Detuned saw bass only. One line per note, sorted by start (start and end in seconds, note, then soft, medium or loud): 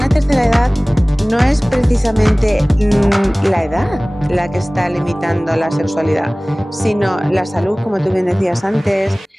0.00 0.08 G1 loud
0.43 0.51 G1 loud
0.65 0.72 G1 medium
0.76 0.83 G1 loud
0.87 0.94 G1 loud
1.51 1.59 A#1 loud
1.62 1.70 G1 medium
1.73 1.80 G1 loud
2.16 2.23 G1 loud
2.38 2.45 G1 medium
2.48 2.56 G1 loud
2.59 2.67 G1 loud
2.91 2.99 G1 loud
3.02 3.10 A#1 loud
3.24 3.31 G1 medium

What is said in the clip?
la tercera edad no es precisamente mm, la edad la que está limitando la sexualidad, sino la salud, como tú bien decías antes,